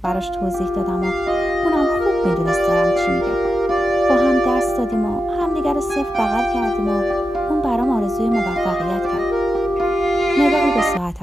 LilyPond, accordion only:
\new Staff \with { instrumentName = "Accordion" } { \time 5/8 \key f \mixolydian \tempo 4 = 123 r2 f''8 | ees''4 ees''8 bes'8. r16 | d''4 f''8 bes'4 | d''2 r8 |
r2 aes''8 | g''4 g''8 d''8. r16 | r2 f''8 | ees''8 c''8 d''16 ees''16 bes'8. r16 |
r2 ees''8 | }